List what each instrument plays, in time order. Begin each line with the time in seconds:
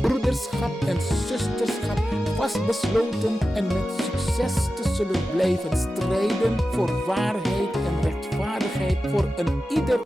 Already playing: grand piano G#3 C#4 F4 G#4, string machine G#4 C#5 F5 C#6, clean electric guitar C#5
0.24 fm bass C#3, clean electric guitar B4, kick, closed hi-hat
0.53 fm bass C#2, clean electric guitar A#4, closed hi-hat, high tom
0.67 mid tom
0.82 fm bass C#3, mid tom, open hi-hat
0.96 floor tom
1.11 fm bass G#1, grand piano G#3 A#3 D#4 G#4, synth arpeggio sound F4, clean electric guitar G#4, string machine A#4 D#5 G#5 D#6, kick, crash
1.40 fm bass G#1, synth arpeggio sound F#4, clean electric guitar F#4, closed hi-hat
1.68 synth arpeggio sound F4, clean electric guitar G#4, snare, closed hi-hat
1.83 fm bass G#1, synth arpeggio sound D#4
1.97 clean electric guitar A#4, kick, closed hi-hat
2.12 fm bass G#2, synth arpeggio sound D#4
2.26 fm bass G#1, synth arpeggio sound D#4, closed hi-hat
2.43 clean electric guitar G#4
2.55 fm bass G#2, synth arpeggio sound D#4, clean electric guitar C#5, closed hi-hat
2.83 fm bass G#1, synth arpeggio sound F4, snare, closed hi-hat
2.98 synth arpeggio sound D#4
3.13 fm bass G#2, open hi-hat
3.27 synth arpeggio sound F4
3.42 fm bass F#1, grand piano F#3 A#3 C#4 F#4, synth arpeggio sound D#4, string machine C#5 F#5 C#6, clean electric guitar D#5, kick, closed hi-hat
3.70 fm bass F#1, synth arpeggio sound F4, clean electric guitar C#5, closed hi-hat
3.99 synth arpeggio sound D#4, snare, closed hi-hat
4.14 fm bass F#1, synth arpeggio sound C#4
4.28 clean electric guitar A#4, kick, closed hi-hat
4.42 fm bass F#2, synth arpeggio sound C#4
4.57 fm bass F#1, synth arpeggio sound C#4, clean electric guitar A#4, kick, closed hi-hat
4.85 fm bass F#2, synth arpeggio sound C#4, clean electric guitar C#5, kick, closed hi-hat
5.14 fm bass F#1, synth arpeggio sound F4, snare, closed hi-hat
5.29 synth arpeggio sound D#4
5.43 fm bass F#2, open hi-hat
5.58 synth arpeggio sound F4
5.72 fm bass B1, grand piano F#3 B3 D#4 F#4, synth arpeggio sound D#4, string machine B4 D#5 D#6, clean electric guitar D#5, kick, closed hi-hat
6.01 fm bass B1, synth arpeggio sound F#4, clean electric guitar C#5, closed hi-hat
6.30 synth arpeggio sound F4, snare, closed hi-hat
6.44 fm bass B1, synth arpeggio sound D#4
6.59 clean electric guitar B4, kick, closed hi-hat
6.73 fm bass B2, synth arpeggio sound D#4
6.88 fm bass B1, synth arpeggio sound D#4, clean electric guitar B4, closed hi-hat
7.17 fm bass B2, synth arpeggio sound D#4, clean electric guitar B4, closed hi-hat
7.45 fm bass B1, synth arpeggio sound F#4, clean electric guitar A#4, snare, closed hi-hat
7.60 synth arpeggio sound F4
7.74 fm bass C#2, grand piano G#3 C#4 F4 G#4, clean electric guitar G#4, string machine G#4 C#5 F5 C#6, open hi-hat
7.89 synth arpeggio sound F#4
8.03 synth arpeggio sound D#4, kick, closed hi-hat
8.32 fm bass C#2, synth arpeggio sound F4, closed hi-hat
8.61 synth arpeggio sound D#4, snare, closed hi-hat
8.75 fm bass C#2, synth arpeggio sound C#4
8.90 kick, closed hi-hat
9.04 fm bass C#3, synth arpeggio sound C#4
9.18 fm bass C#2, synth arpeggio sound C#4, kick, closed hi-hat
9.47 fm bass C#3, synth arpeggio sound C#4, clean electric guitar B4, kick, closed hi-hat
9.76 fm bass C#2, synth arpeggio sound F4, clean electric guitar A#4, closed hi-hat, high tom
9.91 synth arpeggio sound D#4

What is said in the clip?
broederschap en zusterschap vastbesloten en met succes te zullen blijven strijden voor waarheid en rechtvaardigheid voor een ieder,